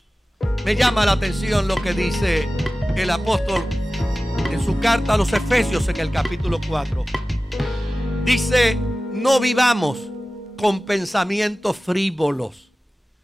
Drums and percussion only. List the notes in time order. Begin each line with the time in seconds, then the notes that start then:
0.43 kick
0.58 closed hi-hat
0.80 closed hi-hat, low bongo
0.87 cross-stick
1.03 kick
1.10 low bongo
1.25 closed hi-hat
1.48 closed hi-hat
1.55 kick, low bongo
1.70 closed hi-hat
1.77 cross-stick
1.92 closed hi-hat
2.14 closed hi-hat
2.22 kick
2.37 closed hi-hat
2.59 kick, closed hi-hat, low bongo
2.66 cross-stick
2.82 kick
2.89 low bongo
3.04 closed hi-hat
3.27 closed hi-hat
3.34 kick
3.49 closed hi-hat
3.56 cross-stick
3.71 kick, closed hi-hat, low bongo
3.94 closed hi-hat
4.01 kick
4.16 closed hi-hat
4.38 closed hi-hat, low bongo
4.45 cross-stick
4.61 kick
4.68 low bongo
4.83 closed hi-hat
5.05 closed hi-hat
5.13 kick, low bongo
5.28 closed hi-hat
5.36 cross-stick
5.50 closed hi-hat
5.73 closed hi-hat
5.80 kick
5.95 closed hi-hat
6.18 kick, closed hi-hat, low bongo
6.25 cross-stick
6.40 kick
6.48 low bongo
6.63 closed hi-hat
6.85 closed hi-hat
6.92 kick
7.07 closed hi-hat
7.14 cross-stick
7.29 kick, closed hi-hat, low bongo
7.52 closed hi-hat
7.60 snare, crash